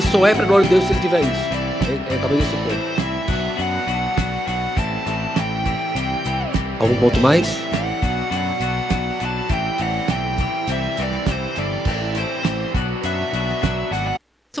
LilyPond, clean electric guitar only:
\new Staff \with { instrumentName = "Clean electric guitar" } { \clef bass \time 4/4 \key a \dorian \tempo 4 = 102 <a, e g c' e'>8 <a, e g c' e'>8 <a, e g c' e'>8 <a, e g c' e'>8 <c e g c' e'>8 <c e g c' e'>8 <c e g c' e'>8 <c e g c' e'>8 | <a, e g c' e'>8 <a, e g c' e'>8 <a, e g c' e'>8 <b, fis b d' fis'>8 <b, fis b d' fis'>8 <b, fis b d' fis'>8 <b, fis b d' fis'>8 <b, fis b d' fis'>8 | <a, e g c' g'>8 <a, e g c' g'>8 <a, e g c' g'>8 <a, e g c' g'>8 <c e g c' g'>8 <c e g c' g'>8 <c e g c' g'>8 <c e g c' g'>8 | <a, e g c' g'>8 <a, e g c' g'>8 <a, e g c' g'>8 <b, fis b d' fis'>8 <b, fis b d' fis'>8 <b, fis b d' fis'>8 <b, fis b d' fis'>8 <b, fis b d' fis'>8 |
<a, e g c' g'>8 <a, e g c' g'>8 <a, e g c' g'>8 <a, e g c' g'>8 <c e g c' g'>8 <c e g c' g'>8 <c e g c' g'>8 <c e g c' g'>8 | <a, e g c' g'>8 <a, e g c' g'>8 <a, e g c' g'>8 <b, fis b d' fis'>8 <b, fis b d' fis'>8 <b, fis b d' fis'>8 <b, fis b d' fis'>8 <b, fis b d' fis'>8 | }